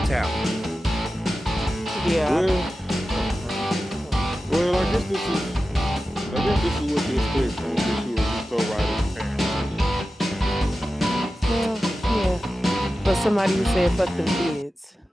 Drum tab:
HH |o-o-o-o-o-o-o-o-|o-o-o-o-o-o-o-o-|o-o-o-o-o-o-o-o-|o-o-o-o-o-o-----|
SD |----o-------o--o|----o-------o---|----o-------o---|----o-------o---|
T1 |----------------|----------------|----------------|-------------o--|
T2 |----------------|----------------|----------------|--------------o-|
FT |----------------|----------------|----------------|---------------o|
BD |o-------o-----oo|o-------o-----oo|o-------o-----oo|o-----o-o-------|

HH |o---o---o---o---|o---o---o---o---|o---o---o---o---|o---o---o---o---|
SD |---oo----o--o---|----o-------o---|----o----o--o---|---oo-------o---|
T1 |----------------|----------------|----------------|----------------|
T2 |----------------|----------------|----------------|----------------|
FT |----------------|----------------|----------------|----------------|
BD |o-----o-o-------|o-----o-o-------|o-----o-o-------|o-----o-o-------|

HH |o---o---o---o---|
SD |---oo----o--o---|
T1 |----------------|
T2 |----------------|
FT |----------------|
BD |o-----o-o-------|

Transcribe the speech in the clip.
talent? Yeah. Well, I don't know. Hmm. well, I guess this is, I guess this is what you expect from a bitch who released her right as a parent. So you know. Well, yeah. For somebody who said fuck them kids.